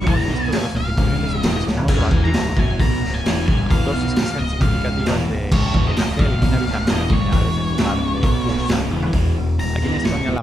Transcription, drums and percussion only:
0, 0, Header, 1, 2, 480
1, 0, Start_track
1, 0, Tempo, 453172
1, 72, Time_signature, 4, 2, 24, 8
1, 10996, End_track
2, 0, Start_track
2, 0, Title_t, "Drums"
2, 71, Note_on_c, 9, 36, 101
2, 77, Note_on_c, 9, 46, 61
2, 177, Note_off_c, 9, 36, 0
2, 183, Note_off_c, 9, 46, 0
2, 206, Note_on_c, 9, 38, 32
2, 312, Note_off_c, 9, 38, 0
2, 551, Note_on_c, 9, 46, 64
2, 557, Note_on_c, 9, 38, 113
2, 657, Note_off_c, 9, 46, 0
2, 663, Note_off_c, 9, 38, 0
2, 1033, Note_on_c, 9, 36, 93
2, 1035, Note_on_c, 9, 46, 58
2, 1139, Note_off_c, 9, 36, 0
2, 1141, Note_off_c, 9, 46, 0
2, 1514, Note_on_c, 9, 46, 57
2, 1521, Note_on_c, 9, 38, 114
2, 1620, Note_off_c, 9, 46, 0
2, 1627, Note_off_c, 9, 38, 0
2, 1763, Note_on_c, 9, 38, 58
2, 1869, Note_off_c, 9, 38, 0
2, 1874, Note_on_c, 9, 43, 79
2, 1980, Note_off_c, 9, 43, 0
2, 1991, Note_on_c, 9, 49, 91
2, 1995, Note_on_c, 9, 36, 105
2, 2097, Note_off_c, 9, 49, 0
2, 2101, Note_off_c, 9, 36, 0
2, 2122, Note_on_c, 9, 38, 32
2, 2228, Note_off_c, 9, 38, 0
2, 2237, Note_on_c, 9, 36, 104
2, 2342, Note_off_c, 9, 36, 0
2, 2473, Note_on_c, 9, 46, 54
2, 2479, Note_on_c, 9, 38, 110
2, 2579, Note_off_c, 9, 46, 0
2, 2585, Note_off_c, 9, 38, 0
2, 2718, Note_on_c, 9, 36, 91
2, 2824, Note_off_c, 9, 36, 0
2, 2961, Note_on_c, 9, 36, 92
2, 2966, Note_on_c, 9, 46, 51
2, 3067, Note_off_c, 9, 36, 0
2, 3071, Note_off_c, 9, 46, 0
2, 3216, Note_on_c, 9, 38, 28
2, 3322, Note_off_c, 9, 38, 0
2, 3446, Note_on_c, 9, 46, 55
2, 3453, Note_on_c, 9, 38, 106
2, 3552, Note_off_c, 9, 46, 0
2, 3559, Note_off_c, 9, 38, 0
2, 3685, Note_on_c, 9, 36, 96
2, 3790, Note_off_c, 9, 36, 0
2, 3924, Note_on_c, 9, 36, 98
2, 3928, Note_on_c, 9, 46, 53
2, 4030, Note_off_c, 9, 36, 0
2, 4034, Note_off_c, 9, 46, 0
2, 4406, Note_on_c, 9, 46, 58
2, 4412, Note_on_c, 9, 38, 113
2, 4512, Note_off_c, 9, 46, 0
2, 4518, Note_off_c, 9, 38, 0
2, 4883, Note_on_c, 9, 36, 104
2, 4885, Note_on_c, 9, 46, 54
2, 4989, Note_off_c, 9, 36, 0
2, 4991, Note_off_c, 9, 46, 0
2, 5357, Note_on_c, 9, 46, 60
2, 5364, Note_on_c, 9, 38, 119
2, 5463, Note_off_c, 9, 46, 0
2, 5470, Note_off_c, 9, 38, 0
2, 5843, Note_on_c, 9, 36, 100
2, 5843, Note_on_c, 9, 57, 94
2, 5949, Note_off_c, 9, 36, 0
2, 5949, Note_off_c, 9, 57, 0
2, 6081, Note_on_c, 9, 36, 102
2, 6187, Note_off_c, 9, 36, 0
2, 6317, Note_on_c, 9, 46, 60
2, 6323, Note_on_c, 9, 38, 106
2, 6423, Note_off_c, 9, 46, 0
2, 6429, Note_off_c, 9, 38, 0
2, 6558, Note_on_c, 9, 36, 100
2, 6664, Note_off_c, 9, 36, 0
2, 6800, Note_on_c, 9, 36, 94
2, 6802, Note_on_c, 9, 46, 54
2, 6906, Note_off_c, 9, 36, 0
2, 6907, Note_off_c, 9, 46, 0
2, 7047, Note_on_c, 9, 38, 30
2, 7153, Note_off_c, 9, 38, 0
2, 7272, Note_on_c, 9, 46, 60
2, 7279, Note_on_c, 9, 38, 112
2, 7378, Note_off_c, 9, 46, 0
2, 7385, Note_off_c, 9, 38, 0
2, 7520, Note_on_c, 9, 36, 100
2, 7626, Note_off_c, 9, 36, 0
2, 7760, Note_on_c, 9, 36, 103
2, 7760, Note_on_c, 9, 46, 58
2, 7866, Note_off_c, 9, 36, 0
2, 7866, Note_off_c, 9, 46, 0
2, 8236, Note_on_c, 9, 46, 54
2, 8243, Note_on_c, 9, 38, 115
2, 8342, Note_off_c, 9, 46, 0
2, 8349, Note_off_c, 9, 38, 0
2, 8718, Note_on_c, 9, 36, 99
2, 8720, Note_on_c, 9, 46, 52
2, 8824, Note_off_c, 9, 36, 0
2, 8826, Note_off_c, 9, 46, 0
2, 8963, Note_on_c, 9, 38, 31
2, 9069, Note_off_c, 9, 38, 0
2, 9202, Note_on_c, 9, 46, 60
2, 9208, Note_on_c, 9, 38, 117
2, 9308, Note_off_c, 9, 46, 0
2, 9314, Note_off_c, 9, 38, 0
2, 9439, Note_on_c, 9, 48, 59
2, 9544, Note_off_c, 9, 48, 0
2, 9557, Note_on_c, 9, 43, 82
2, 9663, Note_off_c, 9, 43, 0
2, 9672, Note_on_c, 9, 36, 106
2, 9672, Note_on_c, 9, 46, 53
2, 9778, Note_off_c, 9, 36, 0
2, 9778, Note_off_c, 9, 46, 0
2, 10158, Note_on_c, 9, 46, 50
2, 10264, Note_off_c, 9, 46, 0
2, 10638, Note_on_c, 9, 46, 45
2, 10644, Note_on_c, 9, 38, 95
2, 10744, Note_off_c, 9, 46, 0
2, 10750, Note_off_c, 9, 38, 0
2, 10996, End_track
0, 0, End_of_file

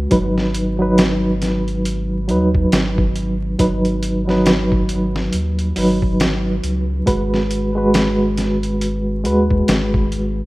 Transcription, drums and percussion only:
0, 0, Header, 1, 2, 480
1, 0, Start_track
1, 0, Key_signature, 5, "minor"
1, 0, Tempo, 869565
1, 63, Time_signature, 4, 2, 24, 8
1, 5774, End_track
2, 0, Start_track
2, 0, Title_t, "Drums"
2, 60, Note_on_c, 9, 42, 85
2, 62, Note_on_c, 9, 36, 104
2, 115, Note_off_c, 9, 42, 0
2, 117, Note_off_c, 9, 36, 0
2, 208, Note_on_c, 9, 38, 41
2, 263, Note_off_c, 9, 38, 0
2, 301, Note_on_c, 9, 42, 74
2, 356, Note_off_c, 9, 42, 0
2, 541, Note_on_c, 9, 42, 93
2, 545, Note_on_c, 9, 38, 114
2, 596, Note_off_c, 9, 42, 0
2, 600, Note_off_c, 9, 38, 0
2, 782, Note_on_c, 9, 42, 66
2, 786, Note_on_c, 9, 38, 38
2, 837, Note_off_c, 9, 42, 0
2, 842, Note_off_c, 9, 38, 0
2, 926, Note_on_c, 9, 42, 43
2, 981, Note_off_c, 9, 42, 0
2, 1023, Note_on_c, 9, 42, 90
2, 1078, Note_off_c, 9, 42, 0
2, 1262, Note_on_c, 9, 42, 70
2, 1318, Note_off_c, 9, 42, 0
2, 1405, Note_on_c, 9, 36, 94
2, 1460, Note_off_c, 9, 36, 0
2, 1503, Note_on_c, 9, 42, 85
2, 1507, Note_on_c, 9, 38, 116
2, 1558, Note_off_c, 9, 42, 0
2, 1563, Note_off_c, 9, 38, 0
2, 1646, Note_on_c, 9, 36, 98
2, 1701, Note_off_c, 9, 36, 0
2, 1742, Note_on_c, 9, 42, 72
2, 1797, Note_off_c, 9, 42, 0
2, 1983, Note_on_c, 9, 36, 102
2, 1983, Note_on_c, 9, 42, 91
2, 2038, Note_off_c, 9, 36, 0
2, 2038, Note_off_c, 9, 42, 0
2, 2124, Note_on_c, 9, 42, 45
2, 2180, Note_off_c, 9, 42, 0
2, 2222, Note_on_c, 9, 42, 75
2, 2277, Note_off_c, 9, 42, 0
2, 2368, Note_on_c, 9, 38, 40
2, 2423, Note_off_c, 9, 38, 0
2, 2461, Note_on_c, 9, 42, 86
2, 2465, Note_on_c, 9, 38, 118
2, 2516, Note_off_c, 9, 42, 0
2, 2520, Note_off_c, 9, 38, 0
2, 2605, Note_on_c, 9, 36, 91
2, 2660, Note_off_c, 9, 36, 0
2, 2699, Note_on_c, 9, 42, 67
2, 2754, Note_off_c, 9, 42, 0
2, 2847, Note_on_c, 9, 38, 55
2, 2902, Note_off_c, 9, 38, 0
2, 2940, Note_on_c, 9, 42, 93
2, 2995, Note_off_c, 9, 42, 0
2, 3084, Note_on_c, 9, 42, 45
2, 3139, Note_off_c, 9, 42, 0
2, 3180, Note_on_c, 9, 46, 78
2, 3235, Note_off_c, 9, 46, 0
2, 3325, Note_on_c, 9, 36, 92
2, 3380, Note_off_c, 9, 36, 0
2, 3422, Note_on_c, 9, 42, 87
2, 3427, Note_on_c, 9, 38, 120
2, 3478, Note_off_c, 9, 42, 0
2, 3482, Note_off_c, 9, 38, 0
2, 3663, Note_on_c, 9, 42, 70
2, 3718, Note_off_c, 9, 42, 0
2, 3903, Note_on_c, 9, 36, 110
2, 3903, Note_on_c, 9, 42, 86
2, 3958, Note_off_c, 9, 36, 0
2, 3958, Note_off_c, 9, 42, 0
2, 4050, Note_on_c, 9, 38, 41
2, 4105, Note_off_c, 9, 38, 0
2, 4143, Note_on_c, 9, 42, 73
2, 4199, Note_off_c, 9, 42, 0
2, 4383, Note_on_c, 9, 42, 87
2, 4388, Note_on_c, 9, 38, 117
2, 4439, Note_off_c, 9, 42, 0
2, 4443, Note_off_c, 9, 38, 0
2, 4623, Note_on_c, 9, 42, 68
2, 4627, Note_on_c, 9, 38, 37
2, 4678, Note_off_c, 9, 42, 0
2, 4683, Note_off_c, 9, 38, 0
2, 4765, Note_on_c, 9, 42, 45
2, 4820, Note_off_c, 9, 42, 0
2, 4865, Note_on_c, 9, 42, 86
2, 4920, Note_off_c, 9, 42, 0
2, 5106, Note_on_c, 9, 42, 67
2, 5161, Note_off_c, 9, 42, 0
2, 5247, Note_on_c, 9, 36, 93
2, 5302, Note_off_c, 9, 36, 0
2, 5344, Note_on_c, 9, 42, 84
2, 5348, Note_on_c, 9, 38, 115
2, 5399, Note_off_c, 9, 42, 0
2, 5403, Note_off_c, 9, 38, 0
2, 5487, Note_on_c, 9, 36, 105
2, 5543, Note_off_c, 9, 36, 0
2, 5586, Note_on_c, 9, 42, 68
2, 5641, Note_off_c, 9, 42, 0
2, 5774, End_track
0, 0, End_of_file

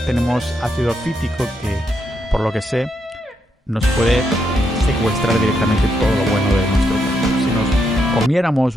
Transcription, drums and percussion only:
0, 0, Header, 1, 2, 480
1, 0, Start_track
1, 0, Key_signature, -1, "major"
1, 0, Tempo, 487805
1, 1846, Time_signature, 4, 2, 24, 8
1, 8129, End_track
2, 0, Start_track
2, 0, Title_t, "Drums"
2, 159, Note_on_c, 9, 42, 49
2, 257, Note_off_c, 9, 42, 0
2, 393, Note_on_c, 9, 42, 63
2, 492, Note_off_c, 9, 42, 0
2, 636, Note_on_c, 9, 42, 50
2, 734, Note_off_c, 9, 42, 0
2, 879, Note_on_c, 9, 42, 61
2, 978, Note_off_c, 9, 42, 0
2, 1121, Note_on_c, 9, 42, 49
2, 1219, Note_off_c, 9, 42, 0
2, 1362, Note_on_c, 9, 42, 70
2, 1461, Note_off_c, 9, 42, 0
2, 1604, Note_on_c, 9, 42, 45
2, 1703, Note_off_c, 9, 42, 0
2, 1844, Note_on_c, 9, 36, 83
2, 1844, Note_on_c, 9, 49, 72
2, 1942, Note_off_c, 9, 49, 0
2, 1943, Note_off_c, 9, 36, 0
2, 3765, Note_on_c, 9, 49, 120
2, 3770, Note_on_c, 9, 36, 110
2, 3864, Note_off_c, 9, 49, 0
2, 3868, Note_off_c, 9, 36, 0
2, 4007, Note_on_c, 9, 46, 60
2, 4010, Note_on_c, 9, 36, 91
2, 4105, Note_off_c, 9, 46, 0
2, 4108, Note_off_c, 9, 36, 0
2, 4246, Note_on_c, 9, 46, 78
2, 4249, Note_on_c, 9, 38, 115
2, 4344, Note_off_c, 9, 46, 0
2, 4347, Note_off_c, 9, 38, 0
2, 4488, Note_on_c, 9, 46, 66
2, 4489, Note_on_c, 9, 36, 90
2, 4586, Note_off_c, 9, 46, 0
2, 4587, Note_off_c, 9, 36, 0
2, 4724, Note_on_c, 9, 46, 71
2, 4729, Note_on_c, 9, 36, 108
2, 4823, Note_off_c, 9, 46, 0
2, 4827, Note_off_c, 9, 36, 0
2, 4966, Note_on_c, 9, 46, 62
2, 5064, Note_off_c, 9, 46, 0
2, 5214, Note_on_c, 9, 46, 90
2, 5217, Note_on_c, 9, 38, 115
2, 5313, Note_off_c, 9, 46, 0
2, 5316, Note_off_c, 9, 38, 0
2, 5452, Note_on_c, 9, 46, 58
2, 5550, Note_off_c, 9, 46, 0
2, 5689, Note_on_c, 9, 36, 112
2, 5689, Note_on_c, 9, 46, 83
2, 5787, Note_off_c, 9, 36, 0
2, 5787, Note_off_c, 9, 46, 0
2, 5928, Note_on_c, 9, 36, 86
2, 5932, Note_on_c, 9, 46, 68
2, 6026, Note_off_c, 9, 36, 0
2, 6030, Note_off_c, 9, 46, 0
2, 6164, Note_on_c, 9, 46, 88
2, 6167, Note_on_c, 9, 38, 104
2, 6262, Note_off_c, 9, 46, 0
2, 6265, Note_off_c, 9, 38, 0
2, 6404, Note_on_c, 9, 36, 97
2, 6404, Note_on_c, 9, 46, 71
2, 6502, Note_off_c, 9, 36, 0
2, 6502, Note_off_c, 9, 46, 0
2, 6636, Note_on_c, 9, 46, 87
2, 6643, Note_on_c, 9, 36, 113
2, 6735, Note_off_c, 9, 46, 0
2, 6741, Note_off_c, 9, 36, 0
2, 6885, Note_on_c, 9, 46, 64
2, 6983, Note_off_c, 9, 46, 0
2, 7114, Note_on_c, 9, 46, 87
2, 7117, Note_on_c, 9, 38, 110
2, 7213, Note_off_c, 9, 46, 0
2, 7216, Note_off_c, 9, 38, 0
2, 7351, Note_on_c, 9, 46, 53
2, 7450, Note_off_c, 9, 46, 0
2, 7589, Note_on_c, 9, 46, 79
2, 7597, Note_on_c, 9, 36, 110
2, 7688, Note_off_c, 9, 46, 0
2, 7695, Note_off_c, 9, 36, 0
2, 7833, Note_on_c, 9, 46, 56
2, 7837, Note_on_c, 9, 36, 86
2, 7932, Note_off_c, 9, 46, 0
2, 7936, Note_off_c, 9, 36, 0
2, 8076, Note_on_c, 9, 46, 77
2, 8079, Note_on_c, 9, 38, 121
2, 8129, Note_off_c, 9, 38, 0
2, 8129, Note_off_c, 9, 46, 0
2, 8129, End_track
0, 0, End_of_file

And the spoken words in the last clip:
tenemos ácido fítico que, por lo que sé, nos puede secuestrar directamente todo lo bueno de nuestro cuerpo. Si nos comiéramos